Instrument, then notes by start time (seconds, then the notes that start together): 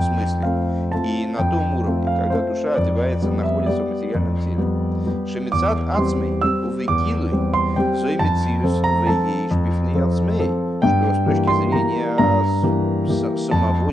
grand piano
Already playing: F2 G5
0.43 A3 C4 F4 F5
0.92 A3 C4 F4 A5
1.38 F2 G5
1.86 A3 C4 F4
2.07 F5
2.30 A3 C4 F4 C5
2.75 F2 D5
3.22 G3 B3 G4
3.43 E5
3.66 G3 B3 G4 D5
4.15 F2
4.58 G3 B3 G4
5.06 G3 B3 G4
5.52 E2 D6
5.95 G3 C4 G4 C6
6.41 G3 C4 G4 E6
6.88 E2 D6
7.32 G3 C4 G4
7.54 C6
7.76 G3 C4 G4 G5
8.19 F2 A5
8.64 F3 C4 A4
8.84 A#5
9.07 F3 C4 A4 A5
9.51 F2
9.94 F3 C4 A4
10.39 F3 C4 A4
10.82 G2 G5
11.26 E3 A#3 G4
11.47 C6
11.72 E3 A#3 G4 A#5
12.18 G2 A#5
12.63 E3 A#3 G4
13.08 E3 A#3 G4
13.51 F2 A5